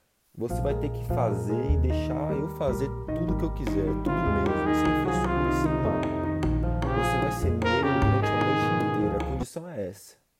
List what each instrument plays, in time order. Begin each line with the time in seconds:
0.49 upright bass A#1, grand piano F3 F4 F5
0.70 grand piano G#3 G#4 A#4
1.09 upright bass A#2, grand piano F3 F4 F5
1.30 grand piano G#3 G#4 A#4
1.49 grand piano G#3 G#4 A#4
1.68 upright bass D#2
1.90 grand piano D#3 D#4 D#5
2.29 grand piano G3 G4 A#4
2.68 upright bass A#1, grand piano G3 G4 A#4
3.07 upright bass A#1, grand piano D#3 D#4 D#5
3.27 upright bass G#1, grand piano G3 G4 A#4
3.67 grand piano D#3 D#4, high bongo
3.87 grand piano G3 G4
4.05 trombone C3, trumpet F4, high bongo
4.25 upright bass D#2, grand piano G#3 G#4
4.45 trombone D#3, grand piano G3 G4, trumpet G4, high bongo
4.64 trombone D#3, grand piano D#3 D#4, trumpet G#4
4.85 upright bass C2, high bongo, low bongo
5.05 trombone F3, grand piano F#3 F#4, trumpet G#4
5.24 trombone C3, trumpet F4, high bongo
5.44 grand piano D#3 D#4, high bongo
5.64 trombone C3, trumpet D#4, high bongo
5.83 upright bass F2, grand piano A3 A4
6.03 high bongo
6.24 grand piano D#3 D#4, high bongo
6.43 upright bass A#1, high bongo, low bongo
6.63 grand piano F3 F4, high bongo
6.82 grand piano C#3 C#4, trombone F3, trumpet G#4, high bongo
7.03 grand piano F3 F4
7.22 high bongo
7.42 upright bass F2, grand piano G#3 G#4
7.62 trombone F3, grand piano F3 F4, trumpet A#4, high bongo
7.82 grand piano C#3 C#4, trombone C#3, trumpet G4
8.02 upright bass G#2, high bongo, low bongo
8.21 trombone D#3, grand piano D#3 D#4, trumpet G#4
8.41 high bongo
8.61 grand piano B2 B3, high bongo
8.80 high bongo
9.01 upright bass C#2, grand piano F3 F4
9.20 high bongo